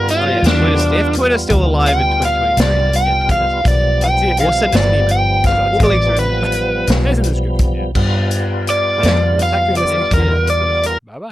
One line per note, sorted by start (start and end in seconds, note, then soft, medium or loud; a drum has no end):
0.00 0.40 G2 medium
0.00 3.61 G3 medium
0.00 3.61 B3 medium
0.00 3.61 F4 medium
0.08 0.44 F4 medium
0.08 closed hi-hat medium
0.43 1.47 E2 medium
0.43 1.14 D4 medium
0.43 closed hi-hat medium
0.47 snare loud
0.79 closed hi-hat medium
1.15 closed hi-hat medium
1.50 2.54 D2 medium
1.50 kick medium
1.50 closed hi-hat medium
1.86 2.22 G5 medium
1.86 closed hi-hat medium
2.22 2.58 F5 medium
2.22 closed hi-hat medium
2.57 3.62 C2 medium
2.57 2.94 D5 medium
2.57 snare loud
2.57 closed hi-hat medium
2.93 3.29 G5 medium
2.93 closed hi-hat medium
3.29 3.65 F5 medium
3.29 kick medium
3.29 closed hi-hat soft
3.64 4.70 B1 medium
3.64 7.91 F3 medium
3.64 7.91 G3 medium
3.64 7.91 B3 medium
3.64 kick loud
3.64 closed hi-hat medium
3.68 4.01 D5 medium
4.01 4.37 G5 medium
4.01 closed hi-hat medium
4.37 4.73 F5 medium
4.37 closed hi-hat medium
4.72 5.77 G1 medium
4.72 5.09 D5 medium
4.72 snare loud
4.72 closed hi-hat medium
5.09 5.45 G5 medium
5.09 closed hi-hat medium
5.44 5.80 F5 medium
5.44 kick medium
5.44 snare soft
5.44 closed hi-hat medium
5.80 6.85 A1 medium
5.80 6.17 D5 medium
5.80 kick loud
5.80 closed hi-hat medium
6.16 6.87 B4 medium
6.16 closed hi-hat soft
6.52 closed hi-hat medium
6.87 7.93 B1 medium
6.87 snare loud
6.87 closed hi-hat medium
7.24 closed hi-hat medium
7.59 kick medium
7.59 closed hi-hat soft
7.95 9.00 G2 medium
7.95 10.99 G3 medium
7.95 10.99 B3 soft
7.95 10.99 F4 soft
7.95 kick medium
7.95 crash medium
8.31 closed hi-hat soft
8.67 9.39 D5 medium
8.67 closed hi-hat soft
9.03 10.08 F2 medium
9.03 snare medium
9.03 closed hi-hat medium
9.39 9.76 F5 medium
9.39 closed hi-hat soft
9.75 10.12 D5 medium
9.75 closed hi-hat soft
10.11 10.99 E2 medium
10.11 10.48 A#4 medium
10.11 kick medium
10.11 closed hi-hat medium
10.47 10.84 D5 medium
10.47 closed hi-hat soft
10.83 10.99 A#4 medium
10.83 closed hi-hat soft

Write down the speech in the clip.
It's oh yeah, if Twitter's, if Twitter's still alive in 2023, then yeah, tweet us At TFE or send us an email. Was it at All the links are in the description. It's in the description. Yeah. Yeah. Anyway, Well, we'll thank you for listening. next And, uh, see you next year. Bye bye.